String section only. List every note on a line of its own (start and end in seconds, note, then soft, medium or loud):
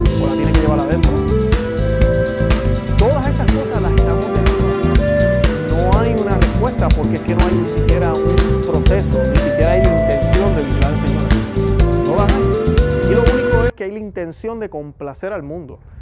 0.05 3.93 C3 medium
0.05 7.84 G3 medium
0.05 2.00 A3 medium
0.05 3.93 E4 medium
2.03 3.96 B2 medium
3.99 7.86 D3 medium
3.99 7.86 B3 medium
3.99 5.92 F4 medium
5.94 9.81 E3 medium
7.88 11.75 C3 medium
7.88 13.70 G3 medium
7.88 11.75 A3 medium
9.84 11.78 D4 medium
11.79 13.70 D3 medium
11.79 13.70 B3 medium
11.79 13.70 F4 medium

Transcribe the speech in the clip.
o la tiene que llevar adentro. Todas estas cosas las estamos dejando al azar. no hay una respuesta porque es que no hay ni siquiera un proceso, ni siquiera hay la intención de vigilar al Señor aquí. No las hay. Aquí lo único es que hay la intención de complacer al mundo